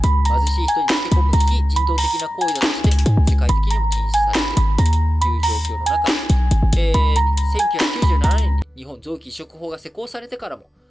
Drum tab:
HH |x--x--x--x--x--x--xxx---|x--o--x--xxxx--xxxx--x--|x--x--x--x--x--x--xxx---|x--o--x--x--x--x--x--x--|
CP |------------x-----------|------------x-----------|------------x-----------|------------x-----------|
SD |------------o-----------|------------o-----------|------------o-----------|------------o-----------|

HH |x--x--x--x--x--x--xxx---|
CP |------------x-----------|
SD |------------o-----------|